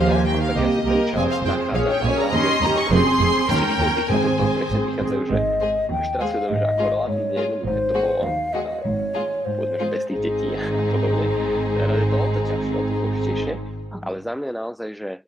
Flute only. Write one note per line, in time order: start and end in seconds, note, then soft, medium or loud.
5.30 5.87 D#5 medium
5.91 6.22 G5 medium
6.21 6.50 F5 soft
6.49 7.07 D#5 medium
7.08 7.65 C#5 medium
7.65 8.24 C5 medium
8.23 8.55 F5 medium
8.53 8.84 D#5 soft
8.82 9.46 C#5 soft
9.45 10.11 C5 soft
10.12 13.45 G#4 soft